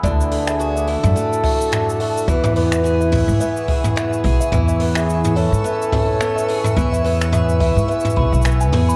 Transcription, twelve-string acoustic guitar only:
X:1
M:4/4
L:1/8
Q:"Swing 16ths" 1/4=107
K:Emix
V:1 name="Twelve-string acoustic guitar"
D, A, F E A, F A, F | E, B, G E B, G B, G | E, B,2 C B,2 B, G | E, B, G E B, G B, G |]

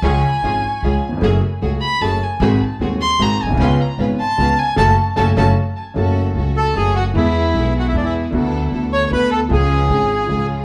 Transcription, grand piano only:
X:1
M:3/4
L:1/16
Q:1/4=152
K:F#m
V:1 name="Grand piano" clef=bass
[C,,C,^E,G,CG]2 z2 [G,,,G,,E,G,CG]2 z2 [C,,C,E,G,CG]2 z/2 ^D,,/2 =E,,/2 ^E,,/2 | [F,,F,A,CG]2 z2 [C,,C,F,A,CG]2 z2 [F,,F,A,CG]2 z2 | [G,,,G,,^D,G,^B,F]2 z2 [^D,,,^D,,D,G,B,F]2 z2 [G,,,G,,D,G,B,F]2 z/2 ^A,,,/2 =B,,,/2 ^B,,,/2 | [C,,C,G,B,^E]2 z2 [G,,,G,,C,G,B,E]2 z2 [C,,C,G,B,E]2 z2 |
[C,F,A,]2 z2 [C,F,A,]2 [C,F,A,]2 z4 | [F,,C,F,A,F]4 [C,,C,F,A,F]4 [F,,C,F,A,F]4 | [E,,E,G,B,G]4 [B,,,B,,E,G,B,G]4 [E,,E,G,B,G]4 | [D,,D,A,B,F]4 [D,,D,A,B,F]4 [D,,D,A,B,F]4 |
[C,,C,^E,G,CG]4 [G,,,G,,E,G,CG]4 [C,,C,E,G,CG]4 |]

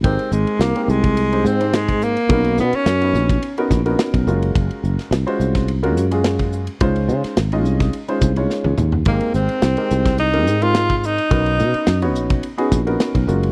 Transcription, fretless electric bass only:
X:1
M:4/4
L:1/16
Q:1/4=106
K:Ab
V:1 name="Fretless electric bass" clef=bass
A,,, z A,,, z C,, z C,,4 A,,6 | =B,,,2 =B,, z ^F,,2 ^A,,,2 z2 A,,,2 z B,,, _G,,,2 | _G,,, z G,,, z C,, z C,,4 _G,,6 | D,,2 D, z A,,,2 C,,2 z2 C,,2 z D,, E,,2 |
A,,, z A,,, z C,, z C,,4 A,,6 | =B,,,2 =B,, z ^F,,2 ^A,,,2 z2 A,,,2 z B,,, _G,,,2 |]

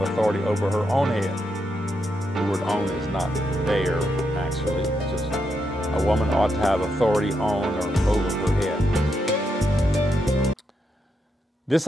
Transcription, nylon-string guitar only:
X:1
M:4/4
L:1/8
Q:"Swing 16ths" 1/4=91
K:Gm
V:1 name="Nylon-string guitar"
z8 | B2 A2 B2 c e | f6 z2 | z3 c d2 d c |]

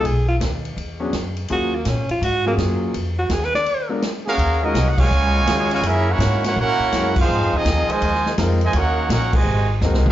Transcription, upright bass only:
X:1
M:4/4
L:1/8
Q:"Swing" 1/4=166
K:Bbm
V:1 name="Upright bass" clef=bass
=B,,,2 ^D,,2 =E,,2 ^F,,2 | E,,2 B,, z A,,2 G,,2 | F,,2 E,,2 z4 | [K:Ebm] E,,2 =C,,2 D,,2 E,,2 |
G,,2 A,,2 B,, z G,,2 | (3A,, F,, E,, E,, z E,,2 F,,2 | E,,2 B,,,2 A,,,2 (3E,, =C,, A,,, |]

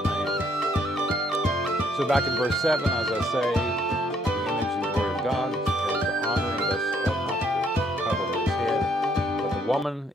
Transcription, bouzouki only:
X:1
M:4/4
L:1/8
Q:"Swing" 1/4=171
K:Gmix
V:1 name="Bouzouki"
[G,,D,B,G] [D,B,G] [G,,D,B,G] [D,B,G] [G,,D,B,G] [D,B,G] [G,,D,B,G] [D,B,G] | [C,F,A,F] [F,A,F] [C,F,A,F] [F,A,F] [C,F,A,F] [F,A,F] [C,F,A,F] [F,A,F] | [C,F,A,F] [F,A,F] [C,F,A,F] [F,A,F] [C,F,A,F] [F,A,F] [C,F,A,F] [F,A,F] | [G,,D,B,G] [D,B,G] [G,,D,B,G] [D,B,G] [G,,D,B,G] [D,B,G] [G,,D,B,G] [D,B,G] |
[G,,D,B,G] [D,B,G] [G,,D,B,G] [D,B,G] [G,,D,B,G] [D,B,G] [G,,D,B,G] [D,B,G] | [C,F,A,F] [F,A,F] [C,F,A,F] [F,A,F] [C,F,A,F] [F,A,F] [C,F,A,F] [F,A,F] | [G,,D,B,G] [D,B,G] [G,,D,B,G] [D,B,G] [G,,D,B,G] [D,B,G] [G,,D,B,G] [D,B,G] |]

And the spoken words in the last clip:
man. So back in verse 7, as I say, the image and glory of God, that is to honor and thus ought not to cover her head. But the woman